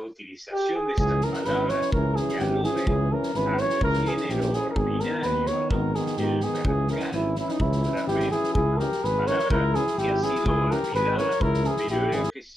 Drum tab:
SD |--------|--ooo-oo|--ooo-oo|---oo-oo|
BD |--------|o-------|o-------|o-------|

SD |-oooooo-|--o-o-o-|--ooo-oo|--ooo-oo|
BD |o-------|o-------|o-------|o-------|

SD |-ooooooo|--ooo-oo|--ooo-oo|--ooo-oo|
BD |o-------|o-------|o-------|o-------|

SD |-oooo-oo|
BD |o-------|